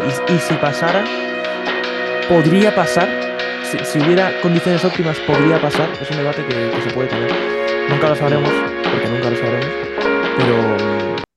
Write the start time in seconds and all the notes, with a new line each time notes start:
Already playing: B2 F#3 B3 D#4 F4 B4 D#5 F5
0.09 ride, maracas
0.27 ride, maracas
0.48 snare, maracas
0.66 ride
0.87 snare, triangle, maracas
1.06 open hi-hat, maracas
1.28 maracas
1.44 ride
1.66 snare, maracas
1.84 ride, maracas
2.06 maracas
2.22 ride, triangle
2.45 maracas
2.61 ride, maracas
2.84 maracas
3.01 ride
3.22 maracas
3.39 ride, reverse cymbal, maracas
3.61 maracas
3.79 ride
3.99 snare, maracas
4.17 ride, maracas
4.39 maracas
4.56 ride
4.77 ride, maracas
4.94 A#1 A#3 F4 G#4 C#5, kick, crash, ride, maracas
5.15 triangle, maracas
5.33 G#3 C#4 A#4, ride, maracas
5.55 snare, maracas
5.73 snare, ride, maracas
5.94 kick, triangle, maracas
6.12 ride, maracas
6.33 ride, maracas
6.51 G#1, ride, maracas
6.71 snare, maracas
6.89 A#1, kick, ride, maracas
7.09 snare, triangle, maracas
7.28 snare, open hi-hat, maracas
7.49 maracas
7.68 ride, maracas
7.88 snare, maracas
8.07 A#1, kick, ride, maracas
8.28 triangle, maracas
8.45 G#3 C#4, ride, maracas
8.49 A#4
8.66 kick, maracas
8.84 snare, ride, maracas
9.05 kick, triangle, maracas
9.23 F1, ride, maracas
9.46 maracas
9.62 C#2, ride, maracas
9.83 kick, maracas
9.98 G#3, ride
10.02 C#4 A#4, maracas
10.23 snare, maracas
10.40 snare, ride, maracas
10.61 maracas
10.79 ride, maracas
11.00 ride, maracas
11.17 B1 D#4 F#4 B4, kick, ride, maracas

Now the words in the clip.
Y, y si pasara, podría pasar. Si, si hubiera condiciones óptimas, podría pasar. Es un debate que, que se puede tener. Nunca lo mm, sabremos, porque nunca lo sabremos, pero mm,